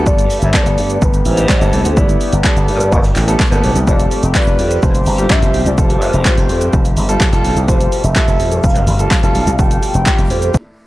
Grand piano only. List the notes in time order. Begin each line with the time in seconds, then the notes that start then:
Already playing: G3 B3 A4
0.54 G3 B3 A4
1.37 G3 B3 G4
1.61 G3 B3 A4
1.97 G3 B3 E4
2.44 G3 B3 A4
3.28 G3 B3 A4
3.51 G3 B3 A4
3.87 G3 F4 A4
4.35 G3 F4 B4
5.18 G3 F4 G4
5.42 G3 F4 C5
5.78 G3 F4 A4
6.25 G3 F4 C5
7.09 G3 F4 A4
7.32 G3 F4 A4
7.68 G3 F4 A4
8.16 G3 F4 A4
8.99 G3 F4 A4
9.23 G3 F4 A4
9.59 G3 F4 A4
10.06 G3 F4 G4